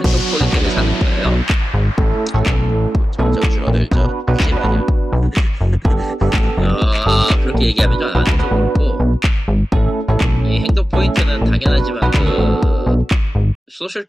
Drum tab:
CC |x---------------|----------------|----------------|----------------|
CP |----x-------x---|----x-------x---|----x-------x---|----x----x--x---|
BD |o---o---o---o---|o---o---o---o---|o---o---o---o---|o---o---o---o---|

CC |----------------|----------------|----------------|
CP |----x-------x---|----x-------x---|----x-------x---|
BD |o---o---o---o---|o---o---o---o---|o---o---o---o---|